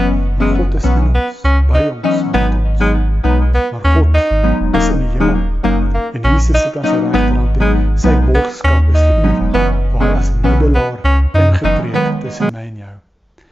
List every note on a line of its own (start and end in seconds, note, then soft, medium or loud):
0.00 0.80 F#1 loud
0.00 0.14 E3 medium
0.00 0.14 F#3 medium
0.00 0.14 B3 medium
0.00 0.14 C#4 loud
0.40 0.58 E3 medium
0.40 0.58 F#3 medium
0.40 0.52 G#3 medium
0.40 0.58 B3 medium
0.40 0.58 C#4 medium
0.83 1.18 B1 loud
0.83 1.04 E3 medium
0.83 1.04 F#3 medium
0.83 1.04 B3 medium
0.83 0.98 B3 medium
0.83 1.04 C#4 medium
1.14 1.28 B3 medium
1.44 1.78 C#2 loud
1.44 1.58 C#4 medium
1.74 1.88 D#4 medium
2.03 2.31 E3 medium
2.03 2.31 F#3 medium
2.03 2.31 B3 medium
2.03 2.32 C#4 medium
2.03 2.18 D#4 medium
2.33 3.20 G#1 loud
2.33 2.54 F#3 medium
2.33 2.54 G#3 medium
2.33 2.54 B3 medium
2.33 2.48 B3 loud
2.33 2.54 D#4 loud
2.80 2.98 F#3 medium
2.80 2.98 G#3 medium
2.80 2.92 G#3 medium
2.80 2.98 B3 medium
2.80 2.98 D#4 medium
3.23 3.58 B1 medium
3.23 3.44 F#3 medium
3.23 3.44 G#3 medium
3.23 3.44 B3 medium
3.23 3.38 B3 medium
3.23 3.44 D#4 medium
3.54 3.68 B3 medium
3.84 4.18 D#2 medium
3.84 3.98 C#4 medium
4.14 4.58 D#4 medium
4.30 4.52 G#1 loud
4.43 4.71 F#3 medium
4.43 4.71 G#3 medium
4.43 4.71 B3 medium
4.43 4.72 D#4 medium
4.60 4.70 E1 medium
4.73 5.60 D#1 loud
4.73 4.94 F#3 medium
4.73 4.94 A#3 medium
4.73 4.88 A#3 loud
4.73 4.94 C#4 medium
4.73 4.94 D#4 loud
5.20 5.38 F#3 medium
5.20 5.32 G#3 medium
5.20 5.38 A#3 medium
5.20 5.38 C#4 medium
5.20 5.38 D#4 medium
5.63 5.98 F#1 medium
5.63 5.84 F#3 medium
5.63 5.84 A#3 medium
5.63 5.78 A#3 medium
5.63 5.84 C#4 medium
5.63 5.84 D#4 medium
5.94 6.08 A#3 medium
6.24 6.58 A#1 loud
6.24 6.38 C#4 medium
6.54 6.68 D#4 medium
6.83 7.11 F#3 medium
6.83 7.11 A#3 medium
6.83 7.11 C#4 medium
6.83 7.12 D#4 medium
6.83 6.98 D#4 medium
7.13 8.00 G#1 loud
7.13 7.34 F#3 loud
7.13 7.34 G#3 medium
7.13 7.34 B3 medium
7.13 7.28 B3 loud
7.13 7.34 D#4 loud
7.60 7.78 F#3 medium
7.60 7.78 G#3 medium
7.60 7.72 G#3 medium
7.60 7.78 B3 medium
7.60 7.78 D#4 medium
8.03 8.38 B1 medium
8.03 8.24 F#3 medium
8.03 8.24 G#3 medium
8.03 8.24 B3 medium
8.03 8.18 B3 medium
8.03 8.24 D#4 medium
8.34 8.48 B3 medium
8.64 9.12 D#2 loud
8.64 8.78 C#4 medium
8.94 9.38 D#4 medium
9.10 9.33 G#1 medium
9.23 9.51 F#3 medium
9.23 9.51 G#3 medium
9.23 9.52 B3 medium
9.23 9.52 D#4 medium
9.40 9.50 E1 medium
9.53 10.45 F#1 loud
9.53 9.74 E3 medium
9.53 9.74 F#3 medium
9.53 9.74 B3 medium
9.53 9.68 B3 loud
9.53 9.74 C#4 loud
10.00 10.18 E3 medium
10.00 10.18 F#3 medium
10.00 10.12 G#3 medium
10.00 10.18 B3 medium
10.00 10.18 C#4 medium
10.43 10.78 B1 medium
10.43 10.64 E3 medium
10.43 10.64 F#3 medium
10.43 10.64 B3 medium
10.43 10.58 B3 medium
10.43 10.64 C#4 medium
10.74 10.88 B3 medium
11.04 11.26 C#2 loud
11.04 11.18 C#4 medium
11.34 11.56 F#2 loud
11.34 11.48 D#4 medium
11.63 11.76 F#1 medium
11.63 11.84 E3 medium
11.63 11.84 F#3 medium
11.63 11.84 B3 medium
11.63 11.84 C#4 medium
11.63 11.78 D#4 medium
11.93 12.14 D#3 medium
11.93 12.14 F#3 medium
11.93 12.14 G#3 medium
11.93 12.14 B3 loud
11.93 12.08 B3 medium
12.40 12.49 D#3 medium
12.40 12.49 F#3 medium
12.40 12.49 G#3 medium
12.40 12.49 B3 medium